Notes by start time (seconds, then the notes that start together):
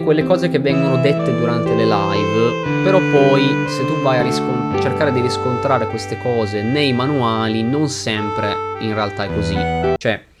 Already playing: E3 G4 C5
0.21 C4
0.69 E3 E5
1.17 A3 D5
1.66 G4 C5
2.15 A4
2.64 D3 B4
3.16 G3 G4
3.66 D3 C5
4.19 A3 F#4 A4
4.71 G2 B3 G4
4.77 A4
5.89 G4
8.16 A4
8.75 G4
9.28 E2 B4
9.55 B3 F#5
9.83 G4 E5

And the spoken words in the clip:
quelle cose che vengono dette durante le live però poi se tu vai a riscont- cercare di riscontrare queste cose nei manuali, non sempre in realtà è così. Cioè,